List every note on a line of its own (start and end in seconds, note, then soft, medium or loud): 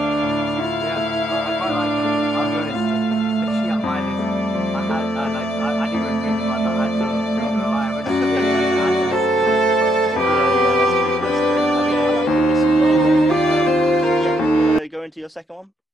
0.00 1.64 D2 soft
0.00 0.45 A3 soft
0.00 0.59 D4 medium
0.00 3.79 F5 soft
0.23 0.81 A2 soft
0.58 1.69 E4 medium
0.58 1.18 F4 soft
0.97 1.54 A3 soft
1.32 1.90 D5 soft
1.68 2.25 A2 soft
1.68 2.76 D4 medium
2.04 2.61 A3 soft
2.40 2.97 A2 soft
2.75 3.82 A3 medium
2.75 3.33 F4 soft
3.11 3.69 A3 soft
3.48 3.83 D5 soft
3.82 5.90 F2 medium
3.82 4.90 G3 medium
3.82 8.03 D5 medium
4.19 4.75 A3 soft
4.55 5.11 F3 soft
4.88 7.39 A3 medium
4.88 5.45 A4 soft
5.25 5.80 A3 soft
5.59 6.15 D5 soft
5.94 8.02 F2 soft
6.29 6.86 A3 soft
6.65 7.22 F3 soft
7.01 7.57 A4 medium
7.37 7.93 A3 soft
7.37 7.49 A#3 medium
7.48 7.58 A3 medium
7.56 7.66 G3 medium
7.65 7.72 A3 medium
7.72 8.06 D5 medium
8.05 10.11 F#2 medium
8.05 9.14 F#4 loud
8.05 9.12 D5 medium
8.42 8.98 A3 medium
8.77 9.33 F#3 soft
9.11 9.67 A4 medium
9.11 10.18 A4 loud
9.11 10.14 C5 medium
9.47 10.01 A3 medium
9.81 10.15 D5 soft
10.15 12.23 F2 medium
10.15 11.22 G4 loud
10.15 11.20 B4 medium
10.52 11.08 B3 medium
10.88 11.44 F3 medium
11.22 12.25 D4 medium
11.22 11.78 G4 medium
11.22 11.58 B4 medium
11.57 12.13 B3 medium
11.57 11.93 D5 medium
11.91 12.28 B4 medium
11.91 12.27 D5 medium
12.26 14.35 D#2 medium
12.26 13.32 D#4 loud
12.26 13.32 C5 medium
12.62 13.17 C4 soft
12.96 13.52 D#3 medium
13.30 14.40 F4 loud
13.30 13.88 G4 medium
13.30 13.68 D5 medium
13.66 14.25 C4 medium
13.66 14.04 C5 medium
14.03 14.39 A#4 medium
14.03 14.39 C5 medium
14.39 14.79 D#2 medium
14.39 14.79 D#4 loud
14.39 14.79 A4 medium